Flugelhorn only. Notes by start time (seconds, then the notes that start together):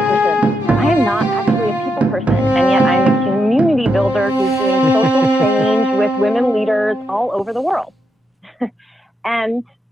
Already playing: G#4
0.68 F4
0.76 F4
0.83 F4
0.92 F4
0.98 F4
1.06 F4
1.23 G4
1.43 G4
1.49 F4
2.29 C4
3.84 C4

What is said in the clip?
person. I am not actually a people person, and yet I'm a community builder who's doing social change with women leaders all over the world. and